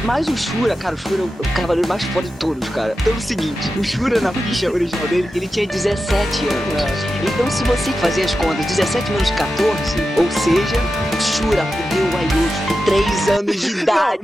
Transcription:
0.09 fingered electric bass F1
0.27 fingered electric bass F1, snare, open hi-hat
0.47 fingered electric bass F1, distorted electric guitar F2 C3 F3, snare
0.67 fingered electric bass F1, open hi-hat
0.77 snare
0.86 fingered electric bass F1
1.05 fingered electric bass D2, snare, open hi-hat
1.44 fingered electric bass C2, distorted electric guitar C3 G3 C4, kick, open hi-hat
1.63 fingered electric bass C2
1.83 fingered electric bass C2, snare, open hi-hat
2.01 fingered electric bass C2, distorted electric guitar C3 G3 C4
2.22 fingered electric bass C2, open hi-hat
2.41 fingered electric bass C2
2.61 fingered electric bass A1, snare, open hi-hat
2.98 fingered electric bass G1, distorted electric guitar G2 D3 G3, kick, open hi-hat
3.19 fingered electric bass G1
3.38 fingered electric bass G1, snare, open hi-hat
3.56 fingered electric bass G1, distorted electric guitar G2 D3 G3
3.76 fingered electric bass G1, open hi-hat
3.86 snare
3.96 fingered electric bass G1
4.15 fingered electric bass A1, snare, open hi-hat
4.35 fingered electric bass A#1, distorted electric guitar A#2 F3 A#3
4.54 fingered electric bass A#1, open hi-hat
4.73 fingered electric bass A#1
4.93 fingered electric bass A#1, distorted electric guitar A#2 F3 A#3, snare, open hi-hat
5.13 fingered electric bass A#1
5.32 fingered electric bass A#1, open hi-hat
5.43 snare
5.52 fingered electric bass A#1
5.70 fingered electric bass F1, lead electric guitar D5, snare
5.92 floor tom
6.09 fingered electric bass G1, distorted electric guitar G2 D3 G3, lead electric guitar A#4, kick, crash
6.22 snare
6.29 fingered electric bass G1, ride
6.41 snare
6.48 fingered electric bass G1, lead electric guitar D5, snare, ride
6.67 fingered electric bass G1, ride
6.79 kick
6.86 fingered electric bass G2, lead electric guitar D5, kick, ride
7.08 fingered electric bass G1, ride
7.26 fingered electric bass F1, lead electric guitar C5, snare, ride
7.46 fingered electric bass F1, lead electric guitar D5, ride
7.64 fingered electric bass G1, distorted electric guitar G2 D3 G3, lead electric guitar D5, kick, ride
7.76 snare
7.85 fingered electric bass G1, ride
7.95 snare
8.02 fingered electric bass G1, lead electric guitar D5, snare, ride
8.22 fingered electric bass G1, ride
8.33 kick
8.42 fingered electric bass G2, lead electric guitar F5, kick, ride
8.59 fingered electric bass G1, lead electric guitar G5, ride
8.80 fingered electric bass F1, lead electric guitar D5, snare, ride
9.00 fingered electric bass C2, ride
9.17 fingered electric bass D2, distorted electric guitar D3 A3 D4, lead electric guitar A4, kick, ride
9.30 snare
9.39 fingered electric bass D2, ride
9.58 fingered electric bass D2, lead electric guitar D5, snare, ride
9.78 fingered electric bass D2, ride
9.88 kick
9.97 fingered electric bass D3, lead electric guitar D5, kick, ride
10.17 fingered electric bass D2, ride
10.35 fingered electric bass C2, lead electric guitar C5, snare, ride
10.56 fingered electric bass C2, lead electric guitar D5, ride
10.73 fingered electric bass D2, distorted electric guitar D3 A3 D4, lead electric guitar D5, kick, ride
10.84 snare
10.94 fingered electric bass D2, ride
11.03 snare
11.12 fingered electric bass D2, lead electric guitar D5, snare, ride
11.32 fingered electric bass D2, ride
11.43 kick
11.52 fingered electric bass D3, lead electric guitar F5, kick, ride
11.72 fingered electric bass D2, lead electric guitar G5, ride
11.91 fingered electric bass C2, lead electric guitar F5, snare, ride
12.11 fingered electric bass C2, ride
12.29 fingered electric bass G1, distorted electric guitar G2 D3 G3, lead electric guitar G5, kick, crash
12.49 fingered electric bass G1, ride
12.61 snare
12.68 fingered electric bass G1, lead electric guitar C6, snare, ride
12.87 fingered electric bass G1, distorted electric guitar G2 D3 G3, ride
12.99 kick
13.06 fingered electric bass G2, lead electric guitar A#5, kick, ride
13.27 fingered electric bass G1, lead electric guitar A#5, ride

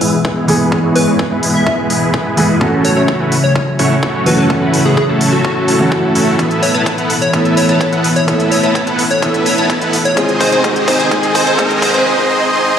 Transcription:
Already playing: analog synth pad B2 E3 G#3 E4, felt piano E3 G#3 B3 G#4
0.01 supersaw synth G#3 B3 E4 G#4 E5, open hi-hat
0.25 supersaw synth G#3 B3 E4 G#4 E5, kick
0.48 felt piano E3 G#3 B3 G#4, supersaw synth G#3 B3 E4 G#4 B4, open hi-hat
0.71 felt piano E3 G#3 B3 G#4, kick
0.84 supersaw synth G#3 B3 E4 G#4 C#5
0.96 digital synth lead B4, open hi-hat
1.07 supersaw synth G#3 B3 E4 G#4 C#5
1.19 kick
1.31 supersaw synth G#3 B3 E4 G#4 B4
1.43 open hi-hat
1.55 digital synth lead E5
1.66 supersaw synth G#3 B3 E4 G#4 B4, kick
1.90 supersaw synth G#3 B3 E4 G#4 B4, open hi-hat
2.14 kick
2.37 felt piano E3 G#3 B3 G#4, supersaw synth G#3 B3 E4 G#4 B4, open hi-hat
2.60 analog synth pad C#3 F#3 A3, felt piano E3 A3 C#4 F#4, supersaw synth A3 C#4 E4 F#4 A4, kick
2.85 digital synth lead C#5, open hi-hat
2.96 supersaw synth A3 C#4 E4 F#4 C#5, digital synth lead C#5
3.08 kick
3.20 supersaw synth A3 C#4 E4 F#4 B4
3.32 open hi-hat
3.44 digital synth lead C#5
3.56 kick
3.79 supersaw synth A3 C#4 E4 F#4 C#5, open hi-hat
4.03 supersaw synth A3 C#4 E4 F#4 C#5, kick
4.26 felt piano E3 A3 C#4 F#4, supersaw synth A3 C#4 E4 F#4 A4, digital synth lead B4, open hi-hat
4.38 digital synth lead B4
4.49 felt piano E3 A3 C#4 F#4, kick
4.62 supersaw synth A3 C#4 E4 F#4 B4
4.74 open hi-hat
4.85 supersaw synth A3 C#4 E4 F#4 B4, digital synth lead G#4
4.97 digital synth lead G#4, kick
5.09 supersaw synth A3 C#4 E4 F#4 A4
5.21 open hi-hat
5.32 digital synth lead F#4
5.45 supersaw synth A3 C#4 E4 F#4 A4, kick
5.68 supersaw synth A3 C#4 E4 F#4 A4, open hi-hat
5.79 felt piano E3 A3 C#4 F#4
5.92 kick
6.15 supersaw synth A3 C#4 E4 F#4 A4, open hi-hat
6.38 felt piano A2 E3 A3 B3 A4, analog synth pad B2 E3, supersaw synth B3 E4 A4 B4 E5, kick, closed hi-hat, riser
6.51 closed hi-hat
6.62 digital synth lead C#5, open hi-hat
6.74 supersaw synth B3 E4 A4 B4 A5, digital synth lead C#5, closed hi-hat
6.86 kick, closed hi-hat
6.98 supersaw synth B3 E4 A4 B4 F#5, closed hi-hat
7.10 open hi-hat
7.22 digital synth lead C#5, closed hi-hat
7.32 felt piano A2 E3 A3 B3 A4, supersaw synth B3 E4 A4 B4 E5, kick, closed hi-hat
7.45 closed hi-hat
7.57 digital synth lead C#5, open hi-hat
7.69 supersaw synth B3 E4 A4 B4 A5, digital synth lead C#5, closed hi-hat
7.81 kick, closed hi-hat
7.93 supersaw synth B3 E4 A4 B4 F#5, closed hi-hat
8.04 open hi-hat
8.16 digital synth lead C#5, closed hi-hat
8.27 felt piano A2 E3 A3 B3 A4, supersaw synth B3 E4 A4 B4 E5, kick, closed hi-hat
8.40 closed hi-hat
8.52 digital synth lead C#5, open hi-hat
8.63 supersaw synth B3 E4 A4 B4 A5, digital synth lead C#5, closed hi-hat
8.75 kick, closed hi-hat
8.87 supersaw synth B3 E4 A4 B4 F#5, closed hi-hat
8.99 open hi-hat
9.11 digital synth lead C#5, closed hi-hat
9.21 felt piano A2 E3 A3 B3 A4, supersaw synth B3 E4 A4 B4 E5, kick, closed hi-hat
9.34 closed hi-hat
9.46 digital synth lead C#5, open hi-hat
9.58 supersaw synth B3 E4 A4 B4 A5, digital synth lead C#5, closed hi-hat
9.70 kick, closed hi-hat
9.81 supersaw synth B3 E4 A4 B4 F#5, closed hi-hat
9.93 open hi-hat
10.05 digital synth lead C#5, closed hi-hat
10.16 felt piano G#2 D#3 G#3 C4 G#4, analog synth pad C3 D#3 G#3 D#4, supersaw synth C4 D#4 G#4 C5 D#5, kick, closed hi-hat
10.29 closed hi-hat
10.41 digital synth lead C5, kick, open hi-hat
10.52 supersaw synth C4 D#4 G#4 C5 G#5, digital synth lead C5, closed hi-hat
10.63 felt piano G#2 D#3 G#3 C4 G#4, supersaw synth C4 D#4 G#4 C5 D#5, kick, closed hi-hat
10.76 closed hi-hat
10.88 digital synth lead C5, kick, open hi-hat
11.00 supersaw synth C4 D#4 G#4 C5 G#5, digital synth lead C5, closed hi-hat
11.10 felt piano G#2 D#3 G#3 C4 G#4, supersaw synth C4 D#4 G#4 C5 D#5, kick, closed hi-hat
11.23 closed hi-hat
11.35 digital synth lead C5, kick, open hi-hat
11.47 supersaw synth C4 D#4 G#4 C5 G#5, digital synth lead C5, closed hi-hat
11.57 felt piano G#2 D#3 G#3 C4 G#4, supersaw synth C4 D#4 G#4 C5 D#5, kick, closed hi-hat
11.70 closed hi-hat
11.82 digital synth lead C5, kick, open hi-hat
11.94 supersaw synth C4 D#4 G#4 C5 G#5, digital synth lead C5, closed hi-hat
12.06 supersaw synth C4 D#4 G#4 C5 D#5
12.29 supersaw synth C4 D#4 G#4 C5 D#5
12.53 supersaw synth C4 D#4 G#4 C5 D#5

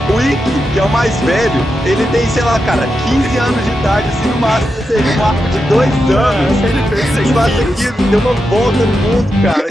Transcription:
Already playing: overdriven electric guitar A3 F#4
0.07 picked electric bass D1, overdriven electric guitar D2 A2 D3 A3, kick, open hi-hat
0.12 overdriven electric guitar F#4
0.18 snare
0.27 picked electric bass D1, open hi-hat
0.45 picked electric bass D1, overdriven electric guitar A2 D3 A3, snare, open hi-hat, tambourine
0.50 overdriven electric guitar F#4
0.63 overdriven electric guitar A3 F#4, kick, open hi-hat
0.68 overdriven electric guitar D3
0.82 picked electric bass D1, overdriven electric guitar D2 A2 D3 A3, kick, open hi-hat
0.88 overdriven electric guitar F#4
1.01 picked electric bass B1, overdriven electric guitar A3 F#4, kick, open hi-hat
1.07 overdriven electric guitar D3
1.21 picked electric bass D1, snare, open hi-hat, tambourine
1.39 picked electric bass B1, overdriven electric guitar A3 F#4, open hi-hat
1.43 overdriven electric guitar D3
1.57 picked electric bass D1, overdriven electric guitar D2 A2 D3 A3, kick, open hi-hat
1.62 overdriven electric guitar F#4
1.70 snare
1.78 picked electric bass D1, open hi-hat
1.95 picked electric bass D1, overdriven electric guitar A2 D3 A3 F#4, snare, open hi-hat, tambourine
2.15 overdriven electric guitar A3 F#4, kick, open hi-hat
2.19 overdriven electric guitar D3
2.32 picked electric bass D1, overdriven electric guitar D2 A2 D3 A3, kick, open hi-hat
2.36 overdriven electric guitar F#4
2.52 picked electric bass D1, overdriven electric guitar A3 F#4, kick, open hi-hat
2.57 overdriven electric guitar D3
2.72 picked electric bass D1, snare, open hi-hat, tambourine
2.90 overdriven electric guitar A3 F#4, open hi-hat
2.95 overdriven electric guitar D3
3.08 picked electric bass D1, overdriven electric guitar D2 A2 D3 A3, kick, open hi-hat
3.12 overdriven electric guitar F#4
3.27 picked electric bass D1, open hi-hat
3.45 picked electric bass D1, overdriven electric guitar A2 D3, snare, open hi-hat, tambourine
3.50 overdriven electric guitar A3 F#4
3.66 overdriven electric guitar A3 F#4, kick, open hi-hat
3.70 overdriven electric guitar D3
3.77 snare
3.82 picked electric bass D1, overdriven electric guitar D2 A2 D3, kick, open hi-hat
3.86 overdriven electric guitar A3 F#4
4.02 picked electric bass B1, overdriven electric guitar A3 F#4, kick, open hi-hat
4.06 overdriven electric guitar D3
4.22 picked electric bass D1, snare, open hi-hat, tambourine
4.40 picked electric bass B1, overdriven electric guitar A3 F#4, open hi-hat
4.44 overdriven electric guitar D3
4.61 kick, crash
4.81 muted overdriven electric guitar stroke, muted picked electric bass stroke, ride
4.96 picked electric bass D1, overdriven electric guitar D2 D3, snare, ride
5.16 picked electric bass F1, overdriven electric guitar F2 F3, kick, ride
5.37 kick, ride
5.53 picked electric bass D1, overdriven electric guitar D2 D3, ride
5.74 snare, ride
5.91 picked electric bass C2, overdriven electric guitar C3 C4, kick, ride
6.11 picked electric bass D1, overdriven electric guitar D2, kick, ride
6.28 picked electric bass D1, overdriven electric guitar D2 D3, ride
6.47 picked electric bass G1, overdriven electric guitar G2 G3, snare, ride
6.67 picked electric bass A1, overdriven electric guitar A2 A3, kick, ride
6.86 muted picked electric bass stroke, muted overdriven electric guitar stroke, kick, ride
7.03 picked electric bass D1, overdriven electric guitar D2 D3, ride
7.24 snare, ride
7.43 picked electric bass F1, overdriven electric guitar F2 F3, kick, ride
7.61 kick, tambourine, crash
7.80 muted overdriven electric guitar stroke, muted picked electric bass stroke, ride
7.98 picked electric bass G1, overdriven electric guitar G2 G3, snare, ride, tambourine
8.18 picked electric bass A#1, overdriven electric guitar A#2 A#3, kick, ride, tambourine
8.37 kick, ride, tambourine
8.55 picked electric bass G1, overdriven electric guitar G2 G3, ride, tambourine
8.74 snare, ride, tambourine
8.93 picked electric bass F1, overdriven electric guitar F2 F3, kick, ride, tambourine
9.12 picked electric bass G1, overdriven electric guitar G2, kick, snare, tambourine
9.31 picked electric bass G1, overdriven electric guitar G2 G3, tambourine
9.48 picked electric bass C2, overdriven electric guitar C3 C4, high tom

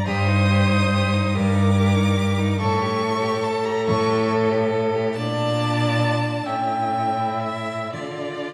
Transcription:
0.04 cello G2, violin G4 D#6, viola C5
0.29 violin D#4
0.50 violin G4
0.72 violin D#4
0.92 violin G4
1.14 violin D#4
1.34 cello G2, violin G4 D6, viola A#4
1.56 violin D#4
1.75 violin G4
1.97 violin D#4
2.17 violin G4
2.39 violin D#4
2.60 cello A2, violin A4 C#6, viola A4
2.82 violin G4
3.02 violin A4
3.22 violin G4
3.43 violin A4 A5
3.65 violin G4 A#5
3.86 cello A2, violin A4 C#6
4.08 violin G4
4.30 violin A4
4.52 violin G4
4.72 violin A4
4.95 violin G4
5.12 cello A#2, viola D5, violin A5
5.18 violin D4
6.45 cello A2, violin C#4 G5, viola E5
7.16 violin E4
7.41 violin E5
7.92 cello D3, violin F4 D5, viola D5

